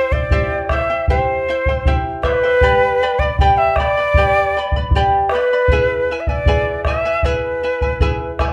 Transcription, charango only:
Already playing: E4 C5 E5 G5
0.13 E4 C5 G5
0.32 E4 G4 C5 E5 G5
0.71 E4 C5 E5 G5
0.90 E4 C5 G5
1.10 E4 G4 C5 E5 G5
1.48 E4 C5 E5 G5
1.69 E4 C5 G5
1.87 E4 G4 C5 E5 G5
2.24 E4 C5 E5 G5
2.43 E4 C5 G5
2.63 G4 B4 D5 G5 B5
3.03 B4 D5 G5 B5
3.21 B4 D5 B5
3.41 G4 B4 D5 G5 B5
3.79 B4 D5 G5 B5
3.97 B4 D5 B5
4.17 G4 B4 D5 G5 B5
4.57 B4 D5 G5 B5
4.76 B4 D5 B5
4.95 G4 B4 D5 G5 B5
5.34 B4 D5 G5 B5
5.53 B4 D5 B5
5.72 E4 G#4 B4 E5 G#5
6.11 E4 B4 E5 G#5
6.29 E4 B4 G#5
6.47 E4 G#4 B4 E5 G#5
6.86 E4 B4 E5 G#5
7.05 E4 B4 G#5
7.25 E4 G#4 B4 E5 G#5
7.63 E4 B4 E5 G#5
7.82 E4 B4 G#5
8.01 E4 G#4 B4 E5 G#5
8.39 E4 B4 E5 G#5

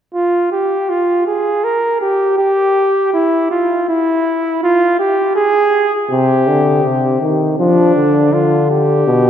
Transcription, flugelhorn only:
0.14 F4
0.51 G4
0.90 F4
1.27 G#4
1.64 A#4
2.01 G4
2.39 G4
3.13 E4
3.51 F4
3.89 E4
4.63 F4
4.99 G4
5.36 G#4
6.10 G4
7.58 D4
8.33 F4
8.71 G4

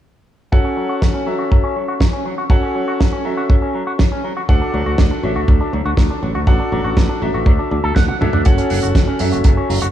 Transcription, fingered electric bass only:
4.49 D2
4.74 D2
4.86 D2
4.99 D2
5.23 A1
5.36 D2
5.48 D2
5.73 D2
5.85 D2
5.97 D2
6.23 A1
6.35 D2
6.47 A1
6.72 A1
6.84 A1
6.97 A1
7.22 A1
7.34 A1
7.46 D2
7.71 D2
7.84 D2
7.96 D2
8.21 D2
8.33 D2
8.46 F#1
8.71 F#1
8.83 F#1
8.95 F#1
9.20 F#2
9.32 F#1
9.45 F#1
9.70 F#1
9.82 F#1

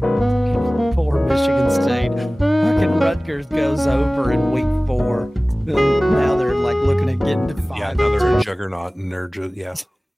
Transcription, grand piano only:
0.02 D#3 G#3 C#4 F#4 B4
0.54 D#3 G#3 C#4 F#4 B4
1.13 E3 A#3 D#4 G#4 C#5
1.65 D#3 G#3 C#4 F#4 B4
2.02 F#3 B3 E4 A#4 D#5
2.75 C#3 F#3 B3 E4 A#4
4.26 C#3 F#3 B3 E4 A#4
4.99 G#3 C#4 F#4 B4 D#5
5.73 F#3 B3 E4 A4 C#5
6.11 A3 D#4 G#4 C#5 E5
7.20 F#3 B3 E4 A4 C#5
8.32 G#3 C#4 F#4 B4 D#5

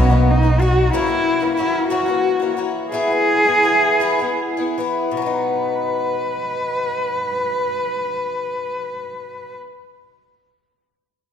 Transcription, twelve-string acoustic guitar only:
Already playing: B2 F#3 A#3 D#4
0.10 A#3 D#4 F#4
0.43 A#3 D#4 F#4
0.59 F#3 A#3 D#4 F#4
0.93 F#2 C#3 E3 A#3 C#4 F#4
1.07 E3 A#3 C#4 F#4
1.40 E3 A#3 C#4 F#4
1.57 E3 A#3 C#4 F#4
1.90 F#2 C#3 E3 A#3 C#4 F#4
2.06 E3 A#3 C#4 F#4
2.40 E3 A#3 C#4 F#4
2.57 E3 A#3 C#4 F#4
2.92 E3 B3 E4 G#4
3.10 B3 E4 G#4
3.45 B3 E4 G#4
3.63 E3 B3 E4 G#4
4.00 E3 B3 E4 G#4
4.19 B3 E4 G#4
4.57 B3 E4 G#4
4.78 E3 B3 E4 G#4
5.11 B2
5.17 F#3
5.22 B3
5.26 D#4

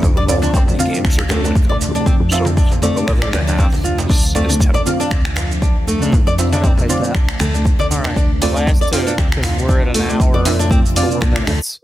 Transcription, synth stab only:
0.28 C4 F4 D5
0.79 C4 F4 F5
2.32 C4 F4 E5
2.82 C4 F4 D5
4.35 C4 F4 D5
4.86 C4 F4 F5
6.39 C4 F4 E5
6.89 C4 F4 D5
8.42 C4 F4 D5
8.93 C4 F4 F5
10.45 C4 F4 E5
10.96 C4 F4 D5

